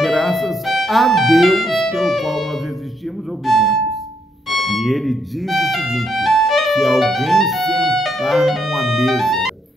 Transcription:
0, 0, Header, 1, 2, 480
1, 0, Start_track
1, 0, Tempo, 511509
1, 613, Time_signature, 2, 2, 24, 8
1, 8909, End_track
2, 0, Start_track
2, 0, Title_t, "Violin"
2, 0, Program_c, 0, 40
2, 39, Note_on_c, 0, 76, 80
2, 386, Note_off_c, 0, 76, 0
2, 607, Note_on_c, 0, 79, 96
2, 833, Note_off_c, 0, 79, 0
2, 848, Note_on_c, 0, 81, 94
2, 1102, Note_on_c, 0, 79, 109
2, 1116, Note_off_c, 0, 81, 0
2, 1343, Note_on_c, 0, 77, 96
2, 1357, Note_off_c, 0, 79, 0
2, 1577, Note_off_c, 0, 77, 0
2, 1585, Note_on_c, 0, 76, 87
2, 1801, Note_off_c, 0, 76, 0
2, 1822, Note_on_c, 0, 74, 77
2, 2050, Note_on_c, 0, 73, 81
2, 2064, Note_off_c, 0, 74, 0
2, 2410, Note_off_c, 0, 73, 0
2, 3243, Note_on_c, 0, 81, 91
2, 3469, Note_off_c, 0, 81, 0
2, 4203, Note_on_c, 0, 85, 103
2, 4428, Note_off_c, 0, 85, 0
2, 5158, Note_on_c, 0, 79, 91
2, 5387, Note_on_c, 0, 77, 84
2, 5402, Note_off_c, 0, 79, 0
2, 5708, Note_off_c, 0, 77, 0
2, 5714, Note_on_c, 0, 79, 84
2, 5873, Note_on_c, 0, 81, 95
2, 5887, Note_off_c, 0, 79, 0
2, 6102, Note_off_c, 0, 81, 0
2, 6108, Note_on_c, 0, 74, 100
2, 6174, Note_on_c, 0, 75, 85
2, 6189, Note_off_c, 0, 74, 0
2, 6242, Note_on_c, 0, 74, 89
2, 6256, Note_off_c, 0, 75, 0
2, 6588, Note_on_c, 0, 78, 80
2, 6602, Note_off_c, 0, 74, 0
2, 6709, Note_on_c, 0, 79, 92
2, 6723, Note_off_c, 0, 78, 0
2, 6831, Note_off_c, 0, 79, 0
2, 6837, Note_on_c, 0, 81, 94
2, 6949, Note_on_c, 0, 82, 80
2, 6963, Note_off_c, 0, 81, 0
2, 7077, Note_off_c, 0, 82, 0
2, 7083, Note_on_c, 0, 78, 96
2, 7565, Note_on_c, 0, 75, 77
2, 7579, Note_off_c, 0, 78, 0
2, 7683, Note_on_c, 0, 74, 83
2, 7697, Note_off_c, 0, 75, 0
2, 7805, Note_on_c, 0, 72, 93
2, 7819, Note_off_c, 0, 74, 0
2, 7962, Note_on_c, 0, 78, 61
2, 7976, Note_off_c, 0, 72, 0
2, 8039, Note_on_c, 0, 75, 92
2, 8053, Note_off_c, 0, 78, 0
2, 8520, Note_on_c, 0, 79, 89
2, 8534, Note_off_c, 0, 75, 0
2, 8629, Note_on_c, 0, 81, 87
2, 8643, Note_off_c, 0, 79, 0
2, 8755, Note_on_c, 0, 82, 98
2, 8769, Note_off_c, 0, 81, 0
2, 8873, Note_on_c, 0, 84, 81
2, 8887, Note_off_c, 0, 82, 0
2, 8909, Note_off_c, 0, 84, 0
2, 8909, End_track
0, 0, End_of_file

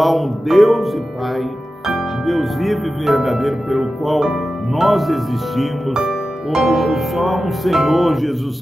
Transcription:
0, 0, Header, 1, 2, 480
1, 0, Start_track
1, 0, Key_signature, 1, "major"
1, 0, Tempo, 1242236
1, 204, Tempo, 1345291
1, 684, Time_signature, 4, 2, 24, 8
1, 684, Tempo, 1217039
1, 1164, Tempo, 1165049
1, 3264, End_track
2, 0, Start_track
2, 0, Title_t, "Upright piano"
2, 0, Program_c, 0, 0
2, 0, Control_c, 0, 64, 127
2, 0, Note_on_c, 0, 50, 46
2, 0, Note_on_c, 0, 55, 48
2, 0, Note_on_c, 0, 59, 48
2, 0, Note_on_c, 0, 67, 50
2, 0, Note_on_c, 0, 74, 60
2, 0, Note_on_c, 0, 76, 60
2, 0, Note_on_c, 0, 83, 55
2, 0, Note_on_c, 0, 86, 74
2, 0, Note_on_c, 0, 88, 73
2, 109, Note_off_c, 0, 55, 0
2, 187, Note_off_c, 0, 76, 0
2, 195, Note_off_c, 0, 86, 0
2, 195, Note_on_c, 0, 86, 81
2, 199, Note_off_c, 0, 83, 0
2, 199, Note_on_c, 0, 83, 62
2, 200, Note_off_c, 0, 74, 0
2, 200, Note_off_c, 0, 88, 0
2, 200, Note_on_c, 0, 74, 63
2, 206, Note_off_c, 0, 59, 0
2, 206, Note_on_c, 0, 59, 55
2, 344, Note_off_c, 0, 50, 0
2, 441, Note_off_c, 0, 67, 0
2, 441, Note_on_c, 0, 67, 52
2, 590, Note_off_c, 0, 59, 0
2, 668, Note_off_c, 0, 74, 0
2, 668, Note_off_c, 0, 83, 0
2, 674, Note_off_c, 0, 86, 0
2, 675, Note_on_c, 0, 91, 88
2, 679, Note_on_c, 0, 86, 77
2, 681, Note_on_c, 0, 79, 68
2, 682, Note_on_c, 0, 29, 57
2, 684, Note_off_c, 0, 67, 0
2, 686, Note_on_c, 0, 41, 63
2, 690, Control_c, 0, 64, 0
2, 755, Control_c, 0, 64, 127
2, 931, Note_on_c, 0, 50, 46
2, 1145, Note_off_c, 0, 86, 0
2, 1146, Note_off_c, 0, 79, 0
2, 1155, Note_on_c, 0, 88, 92
2, 1159, Note_off_c, 0, 91, 0
2, 1160, Note_on_c, 0, 76, 74
2, 1161, Note_on_c, 0, 83, 65
2, 1166, Note_on_c, 0, 59, 52
2, 1308, Note_off_c, 0, 50, 0
2, 1405, Note_on_c, 0, 67, 57
2, 1549, Note_off_c, 0, 59, 0
2, 1625, Note_off_c, 0, 76, 0
2, 1626, Note_off_c, 0, 29, 0
2, 1626, Note_off_c, 0, 83, 0
2, 1628, Note_off_c, 0, 41, 0
2, 1630, Note_on_c, 0, 86, 73
2, 1636, Note_on_c, 0, 83, 62
2, 1637, Note_on_c, 0, 74, 59
2, 1639, Note_off_c, 0, 88, 0
2, 1642, Note_on_c, 0, 41, 59
2, 1787, Note_off_c, 0, 67, 0
2, 1862, Note_off_c, 0, 74, 0
2, 1862, Note_off_c, 0, 83, 0
2, 1871, Note_on_c, 0, 88, 95
2, 1875, Note_off_c, 0, 86, 0
2, 1875, Note_on_c, 0, 76, 82
2, 1881, Note_on_c, 0, 50, 56
2, 2121, Note_on_c, 0, 59, 68
2, 2262, Note_off_c, 0, 50, 0
2, 2337, Note_off_c, 0, 76, 0
2, 2347, Note_on_c, 0, 86, 100
2, 2350, Note_on_c, 0, 74, 69
2, 2352, Note_off_c, 0, 88, 0
2, 2357, Note_on_c, 0, 67, 66
2, 2501, Note_off_c, 0, 59, 0
2, 2577, Note_off_c, 0, 74, 0
2, 2580, Note_off_c, 0, 41, 0
2, 2589, Note_on_c, 0, 84, 112
2, 2592, Note_off_c, 0, 86, 0
2, 2593, Note_on_c, 0, 72, 86
2, 2593, Note_on_c, 0, 79, 91
2, 2597, Note_off_c, 0, 67, 0
2, 2597, Note_on_c, 0, 28, 77
2, 2600, Note_on_c, 0, 40, 85
2, 2603, Control_c, 0, 64, 0
2, 2665, Control_c, 0, 64, 127
2, 2843, Note_on_c, 0, 55, 62
2, 3067, Note_off_c, 0, 72, 0
2, 3067, Note_off_c, 0, 79, 0
2, 3075, Note_on_c, 0, 88, 110
2, 3076, Note_off_c, 0, 84, 0
2, 3081, Note_on_c, 0, 76, 84
2, 3082, Note_on_c, 0, 84, 83
2, 3088, Note_on_c, 0, 60, 63
2, 3230, Note_off_c, 0, 55, 0
2, 3264, Note_off_c, 0, 28, 0
2, 3264, Note_off_c, 0, 40, 0
2, 3264, Note_off_c, 0, 60, 0
2, 3264, Note_off_c, 0, 76, 0
2, 3264, Note_off_c, 0, 84, 0
2, 3264, Note_off_c, 0, 88, 0
2, 3264, End_track
0, 0, End_of_file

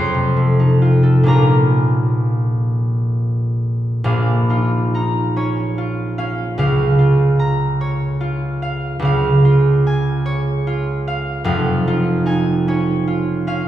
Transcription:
0, 0, Header, 1, 2, 480
1, 0, Start_track
1, 0, Key_signature, -5, "minor"
1, 0, Tempo, 895522
1, 676, Time_signature, 6, 3, 24, 8
1, 677, Tempo, 927357
1, 2117, Tempo, 878477
1, 2597, Tempo, 823045
1, 5477, Tempo, 803213
1, 7755, End_track
2, 0, Start_track
2, 0, Title_t, "Harp"
2, 0, Program_c, 0, 46
2, 0, Note_on_c, 0, 41, 91
2, 0, Note_on_c, 0, 65, 72
2, 0, Note_on_c, 0, 72, 87
2, 0, Note_on_c, 0, 77, 89
2, 0, Note_on_c, 0, 84, 111
2, 0, Note_on_c, 0, 89, 127
2, 77, Note_on_c, 0, 48, 63
2, 196, Note_on_c, 0, 57, 66
2, 319, Note_on_c, 0, 63, 70
2, 432, Note_off_c, 0, 65, 0
2, 438, Note_on_c, 0, 65, 62
2, 553, Note_on_c, 0, 69, 60
2, 662, Note_on_c, 0, 46, 76
2, 670, Note_on_c, 0, 58, 62
2, 672, Note_off_c, 0, 65, 0
2, 673, Note_on_c, 0, 61, 61
2, 677, Note_on_c, 0, 34, 72
2, 679, Note_on_c, 0, 65, 59
2, 685, Note_on_c, 0, 82, 97
2, 692, Note_off_c, 0, 89, 0
2, 693, Note_on_c, 0, 70, 68
2, 695, Note_off_c, 0, 41, 0
2, 696, Note_off_c, 0, 84, 0
2, 697, Note_off_c, 0, 48, 0
2, 697, Note_off_c, 0, 69, 0
2, 698, Note_off_c, 0, 57, 0
2, 698, Note_off_c, 0, 72, 0
2, 699, Note_off_c, 0, 77, 0
2, 701, Note_off_c, 0, 63, 0
2, 2108, Note_off_c, 0, 34, 0
2, 2113, Note_off_c, 0, 46, 0
2, 2114, Note_on_c, 0, 34, 81
2, 2117, Note_on_c, 0, 46, 89
2, 2122, Note_on_c, 0, 77, 78
2, 2359, Note_off_c, 0, 65, 0
2, 2363, Note_on_c, 0, 63, 59
2, 2367, Note_on_c, 0, 65, 70
2, 2565, Note_off_c, 0, 63, 0
2, 2603, Note_off_c, 0, 82, 0
2, 2608, Note_on_c, 0, 63, 61
2, 2611, Note_on_c, 0, 82, 69
2, 2729, Note_off_c, 0, 58, 0
2, 2732, Note_off_c, 0, 61, 0
2, 2754, Note_off_c, 0, 70, 0
2, 2814, Note_off_c, 0, 63, 0
2, 2853, Note_on_c, 0, 61, 70
2, 2857, Note_on_c, 0, 73, 77
2, 3089, Note_off_c, 0, 65, 0
2, 3096, Note_on_c, 0, 65, 66
2, 3323, Note_off_c, 0, 77, 0
2, 3327, Note_off_c, 0, 61, 0
2, 3330, Note_on_c, 0, 77, 77
2, 3334, Note_on_c, 0, 61, 64
2, 3561, Note_off_c, 0, 77, 0
2, 3561, Note_on_c, 0, 37, 76
2, 3565, Note_on_c, 0, 49, 86
2, 3570, Note_on_c, 0, 77, 79
2, 3573, Note_off_c, 0, 34, 0
2, 3575, Note_off_c, 0, 46, 0
2, 3793, Note_off_c, 0, 65, 0
2, 3800, Note_on_c, 0, 65, 69
2, 4030, Note_off_c, 0, 82, 0
2, 4037, Note_on_c, 0, 82, 80
2, 4272, Note_off_c, 0, 73, 0
2, 4279, Note_on_c, 0, 73, 74
2, 4504, Note_off_c, 0, 65, 0
2, 4511, Note_on_c, 0, 65, 70
2, 4747, Note_off_c, 0, 77, 0
2, 4754, Note_on_c, 0, 77, 76
2, 4968, Note_off_c, 0, 37, 0
2, 4971, Note_on_c, 0, 37, 83
2, 4980, Note_off_c, 0, 49, 0
2, 4980, Note_off_c, 0, 77, 0
2, 4987, Note_on_c, 0, 49, 86
2, 5002, Note_on_c, 0, 77, 80
2, 5020, Note_off_c, 0, 82, 0
2, 5229, Note_off_c, 0, 65, 0
2, 5236, Note_on_c, 0, 65, 73
2, 5480, Note_on_c, 0, 80, 78
2, 5612, Note_off_c, 0, 61, 0
2, 5705, Note_off_c, 0, 73, 0
2, 5713, Note_on_c, 0, 73, 84
2, 5953, Note_off_c, 0, 65, 0
2, 5960, Note_on_c, 0, 65, 79
2, 6195, Note_off_c, 0, 77, 0
2, 6202, Note_on_c, 0, 77, 84
2, 6420, Note_off_c, 0, 77, 0
2, 6422, Note_on_c, 0, 29, 88
2, 6427, Note_on_c, 0, 41, 93
2, 6429, Note_on_c, 0, 77, 85
2, 6455, Note_off_c, 0, 37, 0
2, 6456, Note_off_c, 0, 49, 0
2, 6673, Note_off_c, 0, 65, 0
2, 6679, Note_on_c, 0, 63, 65
2, 6681, Note_on_c, 0, 65, 77
2, 6885, Note_off_c, 0, 63, 0
2, 6905, Note_off_c, 0, 80, 0
2, 6909, Note_on_c, 0, 63, 66
2, 6913, Note_on_c, 0, 80, 83
2, 7122, Note_off_c, 0, 63, 0
2, 7156, Note_off_c, 0, 73, 0
2, 7161, Note_on_c, 0, 61, 81
2, 7163, Note_on_c, 0, 73, 81
2, 7390, Note_off_c, 0, 65, 0
2, 7397, Note_on_c, 0, 65, 73
2, 7627, Note_off_c, 0, 77, 0
2, 7628, Note_off_c, 0, 61, 0
2, 7633, Note_on_c, 0, 61, 69
2, 7636, Note_on_c, 0, 77, 80
2, 7755, Note_off_c, 0, 29, 0
2, 7755, Note_off_c, 0, 41, 0
2, 7755, Note_off_c, 0, 61, 0
2, 7755, Note_off_c, 0, 65, 0
2, 7755, Note_off_c, 0, 73, 0
2, 7755, Note_off_c, 0, 77, 0
2, 7755, Note_off_c, 0, 80, 0
2, 7755, End_track
0, 0, End_of_file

